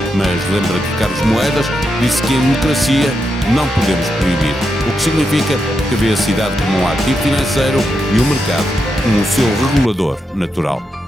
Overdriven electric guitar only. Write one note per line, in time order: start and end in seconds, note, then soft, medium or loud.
0.00 0.25 G4 loud
1.04 1.19 C5 loud
1.19 1.31 A#4 medium
1.32 1.45 F4 medium
1.47 1.59 D4 medium
1.60 1.72 C5 medium
1.72 1.84 A#4 loud
1.87 1.98 F4 medium
2.02 2.13 D4 medium
2.16 2.26 C5 medium
2.28 2.39 A#4 loud
2.40 2.52 F4 loud
2.52 2.64 D4 medium
2.66 3.03 D4 loud
3.46 3.63 A#4 medium
3.46 3.64 G5 loud
3.65 3.82 A#4 medium
3.65 3.84 G5 medium
3.83 4.01 A#4 medium
3.83 4.02 D5 loud
4.03 4.21 A#4 medium
4.03 4.22 D5 medium
4.22 4.41 E4 medium
4.22 4.42 C5 medium
4.44 4.62 E4 medium
4.44 4.63 C5 loud
4.63 5.78 G4 loud
6.61 6.80 B4 medium
6.61 6.80 G5 loud
6.81 6.99 B4 medium
6.81 7.01 G5 medium
6.98 7.17 F4 medium
6.98 7.19 D5 loud
7.19 7.38 F4 medium
7.19 7.38 D5 medium
7.39 7.58 F4 medium
7.39 7.59 D5 medium
7.61 7.79 F4 medium
7.61 7.80 D5 medium
7.83 8.20 G4 loud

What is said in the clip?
Mas lembra que Carlos Moedas disse que em democracia não podemos proibir, o que significa que vê a cidade como um ativo financeiro e o mercado como o seu regulador natural.